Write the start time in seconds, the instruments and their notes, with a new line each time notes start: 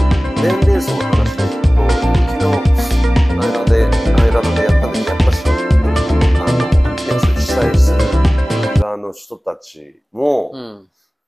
Already playing: grand piano G3, violin section C4 G5 B5 E6
0.00 analog synth bass C2, grand piano C4 D4 E4 B5
0.11 clean electric guitar G4, kick, snare, closed hi-hat, shaker
0.24 clean electric guitar C5, shaker
0.36 analog synth bass A2, clean electric guitar C5, snare, open hi-hat, shaker
0.50 clean electric guitar C5, finger snap, closed hi-hat, shaker
0.62 analog synth bass G2, kick, closed hi-hat, shaker
0.75 clean electric guitar C4
0.88 analog synth bass C3, open hi-hat, shaker
1.00 analog synth bass A2, clean electric guitar C5, finger snap, closed hi-hat, shaker
1.13 analog synth bass A2, clean electric guitar C6, kick, snare, closed hi-hat, shaker
1.26 clean electric guitar C5, finger snap
1.38 analog synth bass G2, grand piano A#3 C4 D4 F4 A4, clean electric guitar C5, open hi-hat, shaker
1.52 closed hi-hat, shaker
1.64 analog synth bass A#1, violin section A#3 F5 A5 D6, kick, closed hi-hat, shaker
1.76 grand piano A#3 C4 D4 F4 A4
1.89 clean electric guitar A#4, open hi-hat, shaker
2.01 analog synth bass A#1, grand piano A#3 C4 D4 F4 A5, closed hi-hat, shaker
2.15 clean electric guitar F4, kick, snare, closed hi-hat, shaker
2.28 clean electric guitar A#4, shaker
2.40 analog synth bass G2, clean electric guitar A#4, open hi-hat, shaker
2.53 clean electric guitar A#4, finger snap, closed hi-hat, shaker
2.65 kick, closed hi-hat, shaker
2.78 analog synth bass A#1, clean electric guitar A#3
2.91 analog synth bass A#1, finger snap, open hi-hat, shaker
3.04 clean electric guitar A#4, closed hi-hat, shaker
3.16 clean electric guitar A#5, kick, snare, closed hi-hat, shaker
3.29 analog synth bass F2, clean electric guitar A#4, shaker
3.41 analog synth bass A#2, grand piano G3 C4 D4 E4 B4, clean electric guitar A#4, open hi-hat, shaker
3.55 finger snap, closed hi-hat, shaker
3.66 analog synth bass A1, violin section C4 G5 B5 D6, kick, closed hi-hat, shaker
3.80 grand piano G3 C4 D4 E4 B4, shaker
3.92 clean electric guitar A4, open hi-hat, low conga, shaker
4.04 analog synth bass A1, grand piano G3 C4 D4 E4 B4, closed hi-hat, high conga, shaker
4.18 clean electric guitar E4, kick, snare, closed hi-hat, shaker
4.31 clean electric guitar A4, shaker
4.43 analog synth bass E2, clean electric guitar A4, snare, open hi-hat, shaker
4.56 clean electric guitar A4, flute D5, finger snap, closed hi-hat, shaker
4.69 analog synth bass E2, flute D5, kick, closed hi-hat, high conga, shaker
4.82 clean electric guitar A3, shaker
4.94 analog synth bass A2, open hi-hat, shaker
5.07 analog synth bass E2, clean electric guitar A4, finger snap, closed hi-hat, shaker
5.20 analog synth bass E2, clean electric guitar A5, kick, snare, closed hi-hat, shaker
5.33 clean electric guitar A4, finger snap, shaker
5.44 analog synth bass D2, grand piano F3 C4 D4 E4 A4, flute C5, violin section D5 C6 E6, clean electric guitar D5, open hi-hat, shaker
5.58 closed hi-hat, shaker
5.71 analog synth bass D2, kick, closed hi-hat, shaker
5.83 grand piano F3 C4 D4 E4 A4, flute A4, shaker
5.96 clean electric guitar D5, open hi-hat, low conga, shaker
6.08 analog synth bass D2, grand piano F3 C4 D4 E4 A4, closed hi-hat, high conga, shaker
6.21 clean electric guitar A4, kick, snare, closed hi-hat, shaker
6.35 clean electric guitar D5, shaker
6.47 analog synth bass B2, clean electric guitar D5, open hi-hat, high conga, shaker
6.60 clean electric guitar D5, finger snap, closed hi-hat, shaker
6.72 analog synth bass D1, kick, closed hi-hat, shaker
6.85 clean electric guitar D4, low conga, shaker
6.98 finger snap, open hi-hat, shaker
7.11 analog synth bass B2, clean electric guitar D5, closed hi-hat, shaker
7.23 clean electric guitar D6, kick, snare, closed hi-hat, shaker
7.36 analog synth bass D2, clean electric guitar D5, shaker
7.48 analog synth bass D2, grand piano G3 C4 D4 E4 B4, flute G4, clean electric guitar D5, open hi-hat, shaker
7.61 analog synth bass D2, flute G4, finger snap, closed hi-hat, low conga, shaker
7.74 analog synth bass C2, violin section C4 G5 B5, kick, closed hi-hat, shaker
7.86 grand piano G3 C4 D4 E4 B4, shaker
7.99 clean electric guitar C5, open hi-hat, low conga, shaker
8.11 analog synth bass C2, grand piano G3 C4 D4 E4 B5, closed hi-hat, high conga, shaker
8.24 clean electric guitar G4, kick, snare, closed hi-hat, shaker
8.38 clean electric guitar C5, shaker
8.50 analog synth bass A2, clean electric guitar C5, snare, open hi-hat, shaker
8.63 clean electric guitar C5, finger snap, closed hi-hat, shaker
8.76 analog synth bass G2, kick, closed hi-hat, high conga, shaker